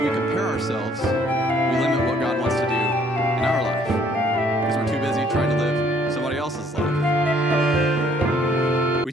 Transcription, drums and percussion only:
0.32 frame drum
0.55 frame drum
0.79 frame drum
1.04 frame drum
1.75 frame drum
1.99 frame drum
2.22 frame drum
2.46 frame drum
3.18 frame drum
3.41 frame drum
3.65 frame drum
3.90 frame drum
4.63 frame drum
4.86 frame drum
5.11 frame drum
5.34 frame drum
6.07 frame drum
6.32 frame drum
6.55 frame drum
6.78 frame drum
7.50 frame drum
7.73 frame drum
7.97 frame drum
8.21 frame drum
8.95 frame drum

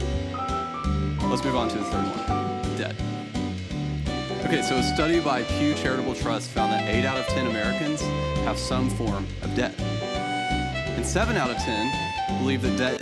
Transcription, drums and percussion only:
0.00 ride
0.13 kick
0.48 kick, hi-hat pedal, ride
0.84 kick, ride
1.20 kick, hi-hat pedal, ride
1.42 ride
1.56 kick
1.91 kick, hi-hat pedal, ride
2.04 snare
2.14 snare, ride
2.27 kick, ride
2.63 kick, hi-hat pedal, ride
2.99 kick, ride
3.35 kick, hi-hat pedal, ride
3.58 ride
3.71 kick, ride
4.06 kick, hi-hat pedal, ride
4.29 ride
4.42 kick, ride
4.64 snare
4.77 kick, hi-hat pedal, ride
5.00 kick, ride
5.13 kick, ride
5.25 snare
5.37 snare
5.49 kick, hi-hat pedal, ride
5.85 kick, ride
6.21 kick, hi-hat pedal, ride
6.43 ride
6.57 kick, ride
6.92 kick, hi-hat pedal, ride
7.28 kick, ride
7.64 kick, hi-hat pedal, ride
7.87 ride
8.00 kick, ride
8.36 kick, hi-hat pedal, ride
8.58 ride
8.71 kick
9.07 kick, hi-hat pedal, ride
9.29 ride
9.43 kick, ride
9.78 kick, hi-hat pedal, ride
10.14 kick, ride
10.50 kick, hi-hat pedal, ride
10.86 kick, ride
11.22 kick, hi-hat pedal, ride
11.44 snare
11.57 kick, ride
11.93 kick, hi-hat pedal, ride
12.16 ride
12.29 kick, ride
12.65 kick, hi-hat pedal, ride
12.87 ride

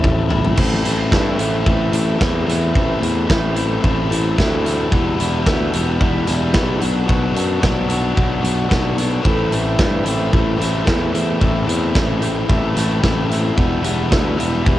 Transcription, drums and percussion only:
0.04 kick, mid tom
0.30 floor tom
0.45 floor tom
0.57 kick, crash
0.85 closed hi-hat
1.12 kick, snare
1.39 closed hi-hat
1.66 kick
1.93 closed hi-hat
2.21 kick, snare
2.49 snare, closed hi-hat
2.75 kick
3.03 closed hi-hat
3.30 kick, snare
3.56 closed hi-hat
3.84 kick
4.12 closed hi-hat
4.38 kick, snare
4.66 snare, closed hi-hat
4.92 kick
5.20 closed hi-hat
5.46 kick, snare
5.73 closed hi-hat
6.01 kick
6.27 snare, closed hi-hat
6.54 kick, snare
6.81 closed hi-hat
7.09 kick
7.36 closed hi-hat
7.63 kick, snare
7.89 closed hi-hat
8.17 kick
8.44 closed hi-hat
8.71 kick, snare
8.98 closed hi-hat
9.25 kick
9.52 closed hi-hat
9.79 kick, snare
10.06 closed hi-hat
10.33 kick
10.61 snare, closed hi-hat
10.87 kick, snare
11.15 closed hi-hat
11.41 kick
11.69 closed hi-hat
11.95 kick, snare
12.22 closed hi-hat
12.50 kick
12.77 snare, closed hi-hat
13.04 kick, snare
13.31 snare, closed hi-hat
13.58 kick
13.84 closed hi-hat
14.12 kick, snare
14.40 closed hi-hat
14.66 kick

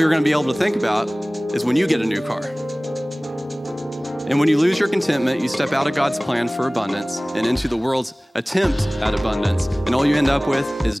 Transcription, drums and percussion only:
0.14 shaker
0.26 shaker
0.41 shaker
0.53 shaker
0.68 shaker
0.80 shaker
0.95 shaker
1.07 shaker
1.22 shaker
1.34 shaker
1.49 shaker
1.61 shaker
1.76 shaker
1.88 shaker
2.03 shaker
2.15 shaker
2.30 shaker
2.42 shaker
2.57 shaker
2.69 shaker
2.84 shaker
2.96 shaker
3.11 shaker
3.24 shaker
3.38 shaker
3.50 shaker
3.65 shaker
3.77 shaker
3.92 shaker
4.05 shaker
4.19 shaker
4.31 shaker
4.46 shaker
4.59 shaker
4.73 cross-stick, shaker
4.85 shaker
5.00 shaker
5.12 shaker
5.28 shaker
5.40 shaker
5.54 cross-stick, shaker
5.66 cross-stick, shaker
5.81 cross-stick, shaker
5.94 shaker
6.08 shaker
6.21 cross-stick, shaker
6.35 shaker
6.47 shaker
6.62 shaker
6.75 shaker
6.89 cross-stick, shaker
7.01 shaker
7.16 shaker
7.28 shaker
7.43 cross-stick, shaker
7.56 kick, crash
8.64 kick, crash
8.78 mid tom, shaker
8.91 shaker
9.05 cross-stick, shaker
9.18 kick, clap, shaker
9.33 shaker
9.45 shaker
9.60 kick, shaker
9.72 kick, shaker
9.87 cross-stick, shaker
9.99 cross-stick, shaker
10.14 cross-stick, shaker
10.26 kick, clap, shaker
10.41 shaker
10.53 cross-stick, open hi-hat, shaker
10.68 shaker
10.80 kick, hi-hat pedal, shaker

